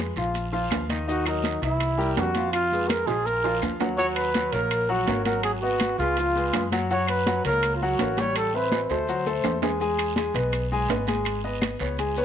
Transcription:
Already playing: B4
0.16 A#1 F3 F4 F5, high conga, short guiro, maracas
0.34 high conga, high timbale, long guiro, maracas
0.52 F3 F4 F5, high conga
0.70 D#2, high conga, high timbale, low timbale, short guiro, claves, maracas
0.89 D#3 D#4 D#5, high conga, high timbale, short guiro, maracas
1.08 D#3 D#4 F#4 D#5, high conga, long guiro, maracas
1.25 F#3 D#4 F#4 A#4, high conga, high timbale, claves, maracas
1.44 high conga, high timbale, low timbale, short guiro, maracas
1.62 C2 E3 E4 E5, high timbale, short guiro, maracas
1.80 high conga, high timbale, long guiro, claves, maracas
1.98 G3 G4 A#4, high conga, maracas
2.17 F2 F#4, high conga, high timbale, low timbale, short guiro, maracas
2.35 F3 F4 F5, high conga, high timbale, short guiro, maracas
2.53 F4, high conga, high timbale, long guiro, claves, maracas
2.72 G#3 G#4 B4, high conga, maracas
2.88 A#4, high conga, high timbale, low timbale, short guiro, claves, maracas
3.07 A#1 F3 F4 G#4 F5, high conga, high timbale, short guiro, maracas
3.26 A#4, high conga, long guiro, maracas
3.44 F3 F4 F5, high conga, high timbale
3.62 D#2, high conga, low timbale, short guiro, claves, maracas
3.80 F#3 F#4 F#5, high conga, low timbale, short guiro, maracas
3.97 F#3 F#4 C#5 F#5, high conga, long guiro, maracas
4.16 B4, high conga, high timbale, claves
4.34 F#3 F#4 F#5, high conga, high timbale, low timbale, short guiro, maracas
4.52 A#1 A#3 A#4 C#5, high timbale, short guiro, maracas
4.71 high conga, high timbale, long guiro, claves, maracas
4.89 F#3 F#4 F#5, high conga
5.06 G#1 A#3 A#4 C#5, high conga, high timbale, low timbale, short guiro, maracas
5.25 F#3 F#4 A#4 F#5, high conga, high timbale, short guiro, maracas
5.43 G#4, high conga, high timbale, long guiro, claves, maracas
5.62 B3 F#4 B4 D#5, high conga
5.80 high conga, high timbale, low timbale, short guiro, claves, maracas
5.98 C#2 G#3 F4 G#4 B4, high conga, short guiro, maracas
6.17 F3 F4 F5, high conga, high timbale, long guiro, maracas
6.36 G#3 G#4 B4, high conga, maracas
6.53 F#2, high conga, high timbale, low timbale, short guiro, claves, maracas
6.72 F#3 F#4 F#5, high conga, high timbale, short guiro, maracas
6.90 F#3 F#4 C#5 F#5, high conga, long guiro, maracas
7.07 B4, high conga, high timbale, claves
7.27 F#3 F#4 F#5, high conga, high timbale, low timbale, short guiro, maracas
7.45 C#2 A#3 A#4 C#5, high timbale, short guiro, maracas
7.63 high conga, high timbale, long guiro, claves, maracas
7.75 F4
7.81 F#3 F#4 F#5, high conga
7.99 A1 A#3 A#4 C#5, high conga, high timbale, low timbale, short guiro, maracas
8.17 G3 G4 C#5 G5, high conga, high timbale, short guiro, maracas
8.35 A4, high conga, high timbale, long guiro, claves, maracas
8.54 C4 B4 C5 E5, high conga
8.72 high conga, high timbale, short guiro, claves, maracas
8.83 B4
8.89 D2 A3 A4 C5, high conga, high timbale, short guiro, maracas
9.07 F#3 F#4 F#5, high conga, long guiro, maracas
9.26 A3 A4 C5, high conga, maracas
9.44 E2, high conga, low timbale, short guiro, claves, maracas
9.62 G#3 G#4 G#5, high conga, low timbale, short guiro, maracas
9.80 G#3 G#4 G#5, high conga, long guiro, maracas
9.98 high conga, high timbale, claves, maracas
10.16 G#3 G#4 G#5, high conga, high timbale, low timbale, short guiro, maracas
10.34 B1 B3 B4 D#5, high timbale, short guiro, maracas
10.52 high conga, high timbale, long guiro, claves, maracas
10.71 G#3 G#4 G#5, high conga
10.89 G#1 B3 B4 D#5, high conga, high timbale, low timbale, short guiro, maracas
11.07 G#3 G#4 G#5, high conga, high timbale, short guiro, maracas
11.25 high conga, high timbale, long guiro, claves, maracas
11.44 B3 B4 D#5, high conga
11.61 high conga, high timbale, low timbale, short guiro, claves, maracas
11.79 C#2 B3 B4 C#5, high conga, short guiro, maracas
11.97 G#3 G#4 G#5, high conga, high timbale, long guiro, maracas
12.16 B3 B4 C#5, high conga, maracas

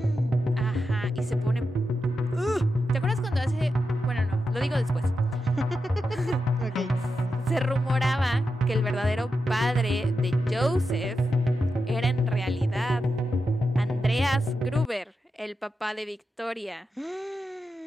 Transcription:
0.04 A2
0.18 B2
0.32 B2
0.47 B2
0.61 B2
0.75 F#2
0.89 A2
1.04 B2
1.18 B2
1.32 B2
1.47 B2
1.61 F#2
1.75 A2
1.90 B2
2.04 B2
2.18 B2
2.32 B2
2.47 F#2
2.61 A2
2.75 B2
2.89 B2
3.04 B2
3.18 B2
3.32 F#2
3.47 A2
3.61 B2
3.75 B2
3.89 B2
4.04 B2
4.18 F#2
4.32 A2
4.47 B2
4.61 B2
4.75 B2
4.90 B2
5.04 F#2
5.18 A2
5.33 B2
5.47 B2
5.61 B2
5.75 B2
5.89 F#2
6.04 A2
6.18 B2
6.32 B2
6.47 B2
6.61 B2
6.75 F#3
6.90 B2
7.04 B2
7.18 B2
7.33 B2
7.47 B2
7.61 B2
7.76 B2
7.90 B2
8.04 B2
8.18 F#2
8.33 A2
8.47 B2
8.61 B2
8.75 B2
8.90 B2
9.04 F#2
9.18 A2
9.32 B2
9.47 B2
9.61 B2
9.75 B2
9.90 F#2
10.04 A2
10.18 B2
10.33 B2
10.47 B2
10.61 B2
10.75 F#2
10.90 A2
11.04 B2
11.18 B2
11.33 B2
11.47 B2
11.61 F#2
11.75 A2
11.90 B2
12.04 B2
12.18 B2
12.33 B2
12.47 F#2
12.61 A2
12.76 B2
12.90 B2
13.04 B2
13.18 B2
13.33 F#2
13.47 A2
13.61 B2
13.76 B2
13.90 B2
14.04 B2
14.18 F#2
14.33 A2
14.47 B2
14.61 B2
14.76 B2

